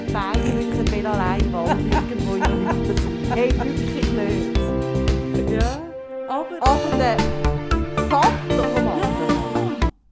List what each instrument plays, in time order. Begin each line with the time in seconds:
Already playing: tine electric piano A#3 D4 G4 A#4, string machine A#3 D4 G4
0.08 fm bass G1, closed hi-hat
0.21 closed hi-hat
0.34 fm bass G1, tine electric piano A#3 D4 G4 A#4, kick, closed hi-hat
0.47 fm bass G1
0.61 closed hi-hat
0.74 fm bass G1, closed hi-hat
0.87 fm bass G1, kick, snare
1.13 fm bass G1, closed hi-hat
1.26 fm bass G1, closed hi-hat
1.39 fm bass G1, kick, closed hi-hat
1.66 fm bass G1, closed hi-hat
1.79 fm bass G1, closed hi-hat
1.92 fm bass G1, kick, snare
2.18 fm bass F1, open hi-hat
2.32 closed hi-hat
2.45 fm bass E1, string machine E3 E4 A#4, tine electric piano A#3 E4 G4 A#4, kick, closed hi-hat
2.71 fm bass E1, closed hi-hat
2.84 fm bass E1, closed hi-hat
2.97 fm bass E1, kick, snare
3.24 fm bass E1, closed hi-hat
3.37 closed hi-hat
3.50 fm bass E1, kick, closed hi-hat
3.76 fm bass E1, closed hi-hat
3.90 closed hi-hat
4.03 fm bass E1, tine electric piano A#3 E4 G4 A#4, kick, snare
4.29 fm bass E1, open hi-hat
4.42 closed hi-hat
4.55 fm bass C2, string machine C3 C4 G4, tine electric piano C4 E4 G4 C5, kick, closed hi-hat, swell
4.68 fm bass C2
4.82 closed hi-hat
4.95 fm bass C2, closed hi-hat
5.08 fm bass C2, kick, snare
5.34 fm bass C2, closed hi-hat
5.47 fm bass C2, closed hi-hat
5.61 kick, crash
6.66 fm bass D2, string machine D3 D4 F4 A4, synth arpeggio sound D4, tine electric piano D4 F4 A4 D5, kick, crash
6.92 fm bass D2, synth arpeggio sound C4, closed hi-hat
7.18 fm bass D2, synth arpeggio sound D4, snare, closed hi-hat
7.45 fm bass D3, synth arpeggio sound D4, kick, closed hi-hat
7.71 fm bass D2, synth arpeggio sound E4, kick, closed hi-hat
7.97 fm bass D2, synth arpeggio sound D4, closed hi-hat
8.11 synth arpeggio sound F4
8.24 fm bass D2, synth arpeggio sound D4, snare, clap, closed hi-hat
8.50 fm bass A#1, string machine A#3, tine electric piano D4 F4 A#4 D5, open hi-hat
8.63 synth arpeggio sound C4
8.76 fm bass A#1, synth arpeggio sound D4, closed hi-hat
9.03 fm bass A#1, synth arpeggio sound C4, closed hi-hat
9.29 fm bass A#1, synth arpeggio sound D4, snare, closed hi-hat
9.55 fm bass A#2, synth arpeggio sound D4, closed hi-hat
9.81 fm bass A#1, synth arpeggio sound E4, kick, closed hi-hat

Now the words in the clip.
beiden würde ich nicht allein im Wald irgendwo in einer Hütte sein. Hey, wirklich nicht. Ich, ja, aber Aber der Vater vom anderen,